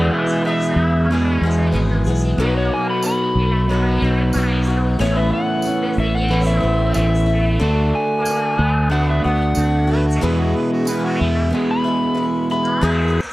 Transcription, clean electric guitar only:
0.00 1.07 E2 medium
0.00 1.07 B2 medium
0.00 1.08 E3 medium
0.00 1.08 G#3 loud
0.00 1.11 B3 loud
0.00 1.09 G#4 medium
1.09 2.38 E2 medium
1.09 2.37 B2 medium
1.09 2.39 E3 medium
1.09 2.39 G#3 medium
1.09 2.41 B3 medium
1.09 2.39 G#4 medium
2.39 3.67 B2 medium
2.39 3.68 F#3 medium
2.39 3.69 B3 medium
2.39 3.69 D#4 medium
2.39 3.69 F#4 medium
3.68 4.97 B2 medium
3.68 4.98 F#3 medium
3.68 4.98 B3 medium
3.68 4.99 D#4 medium
3.68 4.99 F#4 medium
4.99 6.28 A2 medium
4.99 6.28 E3 medium
4.99 6.29 B3 medium
4.99 6.29 C#4 medium
4.99 6.29 E4 medium
6.30 7.58 A2 medium
6.30 7.59 E3 medium
6.30 7.59 B3 medium
6.30 7.59 C#4 medium
6.30 7.60 E4 medium
7.60 8.89 D3 medium
7.60 8.89 A3 medium
7.60 8.90 D4 loud
7.60 8.91 F#4 loud
8.90 10.19 D3 medium
8.90 10.20 A3 medium
8.90 10.20 D4 medium
8.90 10.20 F#4 medium
10.21 11.50 E2 medium
10.21 11.50 B2 medium
10.21 11.51 E3 medium
10.21 11.51 G#3 medium
10.21 11.51 B3 medium
10.21 11.51 G#4 medium
11.53 12.81 E2 medium
11.53 12.82 B2 medium
11.53 12.82 E3 medium
11.53 12.82 G#3 medium
11.53 12.82 B3 medium
11.53 12.82 G#4 medium

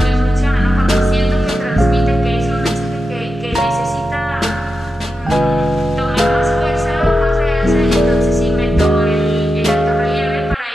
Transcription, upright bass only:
0.00 1.45 F#1 medium
1.49 muted upright bass stroke soft
1.76 3.48 A#1 medium
3.53 5.24 F1 medium
5.28 6.99 F1 medium
7.03 8.73 E1 medium
8.76 10.46 D#2 medium
10.51 10.54 A#1 medium

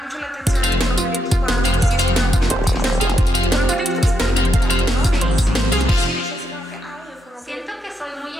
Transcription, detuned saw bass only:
0.47 0.96 F1 medium
1.48 1.81 F1 loud
1.82 2.32 F1 loud
2.33 2.49 F1 loud
3.18 3.67 F1 loud
4.20 4.52 F1 loud
4.54 5.03 F1 loud
5.04 5.20 F1 loud
5.21 5.71 G#1 medium
5.72 5.88 C2 medium
5.89 6.05 F1 loud

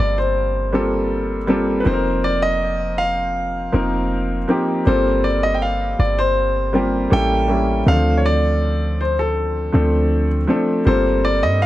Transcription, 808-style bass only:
0.00 1.82 G1 loud
1.86 3.69 F1 loud
3.74 4.46 F1 loud
4.87 5.95 G1 loud
5.99 7.07 G1 loud
7.12 7.83 A1 loud
7.86 9.70 D2 loud
9.74 10.46 D2 loud
10.86 11.44 G1 loud
11.42 11.65 G2 loud

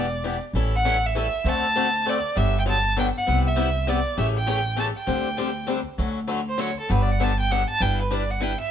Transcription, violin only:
0.00 0.39 D5 medium
0.76 1.08 F#5 loud
1.06 1.17 E5 medium
1.18 1.51 E5 medium
1.49 2.11 A5 loud
2.09 2.39 D5 medium
2.37 2.55 E5 medium
2.59 2.63 G5 medium
2.69 2.96 A5 medium
2.99 3.07 G5 medium
3.18 3.44 F#5 medium
3.47 3.90 E5 medium
3.89 4.18 D5 medium
4.19 4.27 E5 medium
4.37 4.76 G5 loud
4.80 4.88 A5 medium
4.97 5.65 G5 medium
6.49 6.62 C5 medium
6.61 6.78 C#5 medium
6.80 6.93 A4 medium
6.91 7.03 B4 medium
7.02 7.13 D5 medium
7.12 7.25 F#5 medium
7.23 7.39 A5 medium
7.40 7.53 G5 medium
7.52 7.69 F#5 medium
7.70 7.83 A5 loud
7.82 7.99 G5 medium
8.02 8.15 B4 medium
8.13 8.32 D5 medium
8.30 8.44 F#5 medium
8.43 8.60 G5 medium
8.61 8.71 E5 medium

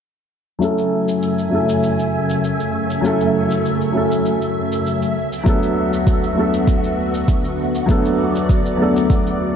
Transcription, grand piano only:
0.59 1.48 F#3 medium
0.59 1.48 A3 medium
0.59 1.49 C#4 medium
0.59 1.50 E4 medium
0.64 1.50 A4 medium
1.50 2.99 F#3 medium
1.50 3.00 A3 medium
1.50 3.00 C#4 medium
1.50 3.01 E4 medium
1.55 3.02 A4 medium
3.01 3.90 F#3 medium
3.01 3.91 A3 medium
3.01 3.91 C#4 medium
3.01 3.92 E4 medium
3.06 3.92 A4 medium
3.92 5.13 F#3 medium
3.92 5.14 A3 medium
3.92 5.14 C#4 medium
3.92 5.15 E4 medium
3.97 5.16 A4 medium
5.44 6.32 F#3 medium
5.44 6.33 A3 medium
5.44 6.34 B3 medium
5.44 6.34 D4 medium
5.49 6.35 A4 medium
6.34 7.84 F#3 medium
6.34 7.85 A3 medium
6.34 7.85 B3 medium
6.34 7.86 D4 medium
6.39 7.87 A4 medium
7.86 8.75 F#3 medium
7.86 8.75 A3 medium
7.86 8.76 B3 medium
7.86 8.77 D4 medium
7.91 8.77 A4 medium
8.77 9.55 F#3 medium
8.77 9.55 A3 medium
8.77 9.55 B3 medium
8.77 9.55 D4 medium
8.82 9.55 A4 medium

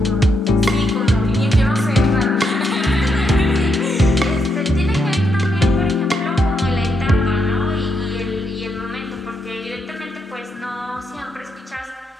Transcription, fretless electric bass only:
0.00 0.19 A1 medium
0.49 0.87 A1 medium
1.09 1.31 A1 medium
1.36 1.52 A2 medium
1.54 1.93 A2 medium
1.97 2.19 A1 medium
2.86 3.26 C#2 medium
3.30 3.71 D2 medium
4.01 4.43 C2 medium
4.69 4.92 D2 medium
4.96 5.13 D3 medium
5.16 5.59 G2 medium
5.63 5.87 G1 medium
6.62 7.07 F#1 medium
7.10 10.54 G1 medium

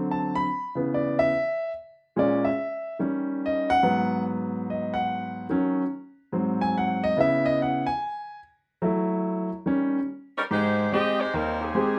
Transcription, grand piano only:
0.00 0.45 D3 medium
0.00 0.45 F#3 soft
0.00 0.45 C4 medium
0.11 0.36 A5 medium
0.35 0.74 B5 medium
0.75 1.29 C#3 soft
0.75 1.30 E3 soft
0.75 1.30 B3 medium
0.94 1.19 D5 medium
1.19 1.71 E5 medium
2.16 2.47 A#2 medium
2.16 2.48 G#3 soft
2.16 2.48 C#4 medium
2.16 2.44 D5 medium
2.45 2.96 E5 medium
2.99 3.79 D#3 soft
2.99 3.79 G3 soft
2.99 3.79 C#4 medium
3.46 3.70 D#5 medium
3.70 4.22 F#5 loud
3.83 5.46 G#2 medium
3.83 5.46 F#3 medium
3.83 5.46 B3 medium
4.70 4.95 D#5 medium
4.94 5.46 F#5 medium
5.50 5.81 D#3 medium
5.50 5.82 F#3 medium
5.50 5.82 C#4 medium
6.33 7.12 G#2 medium
6.33 7.12 F#3 soft
6.33 7.13 C4 medium
6.61 6.75 G#5 medium
6.78 7.03 F#5 medium
7.04 7.17 D#5 medium
7.17 7.82 C#3 medium
7.17 7.82 B3 medium
7.17 7.83 E4 medium
7.17 7.45 E5 medium
7.46 7.59 D#5 medium
7.62 7.87 F#5 medium
7.87 8.38 G#5 medium
8.82 9.48 F#3 medium
8.82 9.48 A3 medium
8.82 9.49 E4 medium
9.66 9.97 D#3 soft
9.66 9.97 G3 soft
9.66 9.98 C#4 medium
10.51 10.86 G#2 medium
10.93 11.20 G#3 soft
10.93 11.20 C4 soft
10.93 11.21 G4 medium
11.34 11.69 D#2 medium
11.75 11.99 G#3 medium
11.75 11.99 C4 medium
11.75 11.99 G4 medium

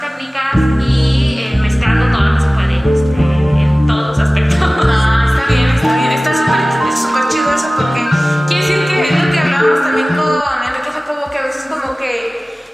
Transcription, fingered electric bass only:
0.55 0.81 C2 medium
0.88 1.27 C2 medium
1.54 1.80 C2 medium
1.86 2.12 A#1 medium
2.19 2.52 D2 medium
2.52 2.79 C2 medium
2.85 3.12 D2 medium
3.18 3.44 D2 medium
3.52 3.91 D2 medium
4.17 4.70 D2 medium
4.83 5.36 C2 medium
5.49 5.75 A#1 medium

